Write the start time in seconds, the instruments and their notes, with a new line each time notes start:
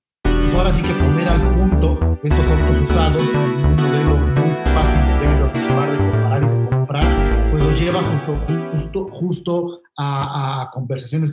0.24 analog synth bass E1, analog polysynth G3 B3 D4 F#4
0.54 analog synth bass E1
0.83 analog synth bass E2, analog polysynth G3 B3 D4 G4
1.00 analog synth bass E2
1.29 analog synth bass A1
1.43 analog synth bass B1
1.72 analog synth bass D2
2.01 analog synth bass E2
2.30 analog synth bass D2, analog polysynth A3 B3 E4 F#4
2.46 analog synth bass C#2
2.60 analog synth bass D2
2.89 analog synth bass D2, analog polysynth A3 B3 E4 F#4
3.19 analog synth bass D3, analog polysynth A3 B3 E4 F#4
3.34 analog synth bass D3
3.64 analog synth bass D2
3.78 analog polysynth A3 B3 E4 F#4
4.07 analog synth bass D2
4.36 analog synth bass D3, analog polysynth A3 B3 E4 F#4
4.65 analog synth bass C2, analog polysynth A#3 D4 E4 G4
4.81 analog synth bass A#1
4.95 analog synth bass C2
5.25 analog synth bass C2
5.54 analog synth bass C3, analog polysynth A#3 D4 E4 F#4
5.62 analog polysynth G4
5.70 analog synth bass C3
5.99 analog synth bass G2
6.13 analog synth bass A2
6.43 analog synth bass A#2
6.72 analog synth bass C3
7.01 analog synth bass C2, analog polysynth A#3 D4 E4 G4
7.17 analog synth bass G1
7.31 analog synth bass A1
7.60 analog synth bass A1, analog polysynth B3 C#4 E4 G4
7.89 analog synth bass A2, analog polysynth B3 C#4 E4 G4
8.05 analog synth bass A2
8.35 analog synth bass A1
8.48 analog polysynth B3 C#4 E4 G4
8.78 analog synth bass A1
9.07 analog synth bass A2, analog polysynth B3 C#4 E4 G4
9.37 analog synth bass A1
9.53 analog synth bass G1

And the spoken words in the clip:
pues ahora sí que poner al punto estos autos usados en un modelo muy fácil de ver, de observar, de comparar y de comprar, pues lo lleva justo, justo, justo a, conversaciones